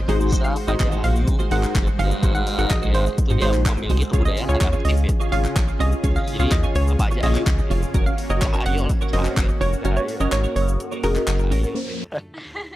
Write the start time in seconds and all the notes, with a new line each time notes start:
Already playing: C5, downlifter
0.08 G#1 G#3 D#4 F#4 G#4 C5, open hi-hat, shaker
0.20 muted clean electric guitar stroke, shaker
0.32 G#3 D#4 F#4 C5, kick, closed hi-hat, shaker
0.44 F5, muted clean electric guitar stroke, shaker
0.56 muted clean electric guitar stroke, open hi-hat, shaker
0.68 G#1 G#3 D#4 F#4 G#4 C5 D#5, shaker
0.80 G#1 D#5, kick, clap, closed hi-hat, shaker
0.91 G#3 D#4 F#4 C5, shaker
1.03 A#1 G#3 D#4 F#4 C5 F5, open hi-hat, shaker
1.15 muted clean electric guitar stroke, shaker
1.27 muted clean electric guitar stroke, kick, closed hi-hat, shaker
1.39 G#3 D#4 F#4 C5, shaker
1.51 G#1 G#3 D#4 F#4 G#4 A#4 C5 F#5, open hi-hat, shaker
1.63 muted clean electric guitar stroke, clap, shaker
1.75 F#1, kick, clap, closed hi-hat, shaker
1.87 muted clean electric guitar stroke, shaker
1.99 G1 G#3 D#4 F#4 C5 F5, open hi-hat, shaker
2.11 muted clean electric guitar stroke, shaker
2.22 G#1 G#3 D#4 F#4 G#4 C5, kick, closed hi-hat, shaker
2.34 F#5, muted clean electric guitar stroke, shaker
2.46 muted clean electric guitar stroke, open hi-hat, shaker
2.58 G#1 G#3 D#4 F#4 G#4 A#4 C5 F#5, shaker
2.71 A#1 D#5, kick, clap, closed hi-hat, shaker
2.82 G#3 D#4 F#4 C5, shaker
2.94 G#1 G#3 D#4 F#4 C5, open hi-hat, shaker
3.06 muted clean electric guitar stroke, shaker
3.18 muted clean electric guitar stroke, kick, closed hi-hat, shaker
3.30 G#2 G#3 D#4 F#4 C5, shaker
3.41 G#1 G#3 D#4 F#4 G#4 C5, open hi-hat, shaker
3.54 A#1, muted clean electric guitar stroke, clap, shaker
3.66 kick, clap, closed hi-hat, shaker
3.77 G#1, muted clean electric guitar stroke, shaker
3.89 C2 G#3 D#4 F#4 C5, open hi-hat, shaker
4.01 muted clean electric guitar stroke, shaker
4.13 C#2 C#3 C#4 F4 G#4 C#5, kick, closed hi-hat, shaker
4.25 D#5, muted clean electric guitar stroke, shaker
4.37 muted clean electric guitar stroke, open hi-hat, shaker
4.49 C#2 C#4 F4 G#4 C#5, shaker
4.61 D#2 C#5, kick, clap, closed hi-hat, shaker
4.72 C#4 F4 G#4 C#5, shaker
4.84 C#2 C#4 F4 G#4 C#5 D#5, open hi-hat, shaker
4.96 muted clean electric guitar stroke, shaker
5.08 muted clean electric guitar stroke, kick, closed hi-hat, shaker
5.20 C#4 F4 G#4 C#5, shaker
5.32 G#1 C#4 F4 G#4 C#5 F5, open hi-hat, shaker
5.44 muted clean electric guitar stroke, clap, shaker
5.56 A#1, kick, clap, closed hi-hat, shaker
5.68 muted clean electric guitar stroke, shaker
5.79 C2 C#4 F4 G#4 C#5 D#5, open hi-hat, shaker
5.92 muted clean electric guitar stroke, shaker
6.03 C#2 C#4 F4 G#4 C#5, kick, closed hi-hat, shaker
6.15 F5, muted clean electric guitar stroke, shaker
6.27 muted clean electric guitar stroke, open hi-hat, shaker
6.39 C#2 C#4 F4 G#4 C#5 F5, shaker
6.51 D#2 D#5, muted clean electric guitar stroke, kick, clap, closed hi-hat, shaker
6.63 C#4 F4 G#4 C#5, shaker
6.75 C#2 C#4 F4 G#4 C#5, open hi-hat, shaker
6.87 muted clean electric guitar stroke, shaker
6.99 muted clean electric guitar stroke, kick, closed hi-hat, shaker
7.11 C#4 F4 G#4 C#5, shaker
7.22 A#1 C#4 F4 G#4 C#5 D#5, open hi-hat, shaker
7.34 muted clean electric guitar stroke, clap, shaker
7.47 C#2, kick, clap, closed hi-hat, shaker
7.58 muted clean electric guitar stroke, shaker
7.70 F1 C#4 F4 G#4 C#5, open hi-hat, shaker
7.82 muted clean electric guitar stroke, shaker
7.94 F#1 A#3 C#4 F#4 A#4 C#5, kick, closed hi-hat, shaker
8.06 F5, muted clean electric guitar stroke, shaker
8.18 muted clean electric guitar stroke, open hi-hat, shaker
8.30 F#1 C#4 F#4 A#4 C#5 D#5, shaker
8.42 G#1 C#5, kick, clap, closed hi-hat, shaker
8.53 C#4 F#4 A#4 C#5, shaker
8.65 F#1 C#4 F#4 A#4 C#5 F#5, open hi-hat, shaker
8.77 muted clean electric guitar stroke, shaker
8.89 muted clean electric guitar stroke, kick, closed hi-hat, shaker
9.01 C#4 F#4 A#4 C#5, shaker
9.13 F1 C#4 F#4 A#4 C5 C#5 D#5, open hi-hat, shaker
9.25 muted clean electric guitar stroke, clap, shaker
9.37 F#1, kick, clap, closed hi-hat, shaker
9.49 muted clean electric guitar stroke, shaker
9.61 F1 C#4 F#4 A#4 C#5, open hi-hat, shaker
9.73 muted clean electric guitar stroke, shaker
9.84 F#1 C#4 F#4 A#4 C#5, closed hi-hat, shaker
9.96 C#5, muted clean electric guitar stroke, shaker
10.08 muted clean electric guitar stroke, open hi-hat, shaker
10.20 F#1 C#4 F#4 A#4 C#5 D#5, shaker
10.32 G#1 C#5, muted clean electric guitar stroke, clap, closed hi-hat, shaker
10.43 C#4 F#4 A#4 C#5, shaker
10.56 F#1 C#4 F#4 A#4 C#5, open hi-hat, shaker
10.68 muted clean electric guitar stroke, shaker
10.80 muted clean electric guitar stroke, closed hi-hat, shaker
10.92 C#4 F#4 A#4 C#5, shaker
11.03 F1 C#4 F#4 G#4 A#4 C#5 D#5, open hi-hat, shaker
11.16 A#4, muted clean electric guitar stroke, clap, shaker
11.27 F#1, clap, closed hi-hat, shaker
11.39 muted clean electric guitar stroke, shaker
11.51 A1 C#4 F#4 A#4 C#5, open hi-hat, shaker
11.63 C#4 F#4 A#4 C#5, shaker
11.75 A#2 F3 A#3 C#4 A#4 C5, downlifter